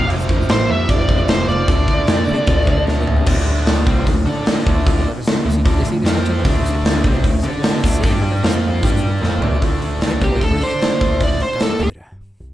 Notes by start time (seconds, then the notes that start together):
Already playing: F2 C3 F3
0.10 F1, crash
0.29 F1, kick
0.49 A1 C5, snare, crash
0.70 F2 E5
0.89 F1 D5, kick, crash
1.08 F1, kick
1.28 F1 C5, snare, crash
1.48 F1 D5
1.68 D2 D3 A3 D4, kick, crash
1.88 D2, kick
2.07 F2, snare, crash
2.27 D3
2.47 D2, kick, crash
2.67 D2, kick
2.88 D2, snare
3.07 D2, floor tom
3.26 D2 D3 A3 D4, kick, crash
3.66 snare, open hi-hat
3.87 C2 C3 G3 C4, kick
4.07 D2 D3 A3, kick, open hi-hat
4.26 D3 D4 A4 D5
4.46 snare, open hi-hat
4.66 D2 D3 A3 D4, kick
4.87 kick, open hi-hat
5.27 snare, open hi-hat
5.45 D2 D3 A3
5.65 D2 D3 A3 D4, kick, open hi-hat
5.84 D2 D3 A3
6.04 F2 F3 C4 F4, snare, open hi-hat
6.44 D2 D3 A3 D4, kick, open hi-hat
6.85 snare, open hi-hat
7.04 C2 C3 G3 C4, kick
7.24 D2 D3 A3, kick, open hi-hat
7.43 D3 D4 A4 D5
7.63 snare, open hi-hat
7.83 D2 D3 A3 D4, kick
8.03 G2 G3 D4 G4, kick, open hi-hat
8.43 F2 F3 C4 F4, snare, open hi-hat
8.82 G2 G3 D4 G4, kick, open hi-hat
9.22 F2 F3 C4 F4, snare
9.42 D2 D3 A3 D4, floor tom
9.61 D2 D3 A3 D4, kick, open hi-hat
9.82 open hi-hat
10.01 snare, open hi-hat
10.20 C2 C3 G3 C4, kick, open hi-hat
10.24 G4
10.40 D2 D3 A3 A4, kick, open hi-hat
10.60 D3 D4 A4 C5 D5, open hi-hat
10.81 snare, open hi-hat
11.00 D2 D3 A3 D4, kick, open hi-hat
11.20 D5, kick, open hi-hat
11.40 C5, open hi-hat
11.60 A4, snare, open hi-hat
11.80 D2 D3 A3 A4, open hi-hat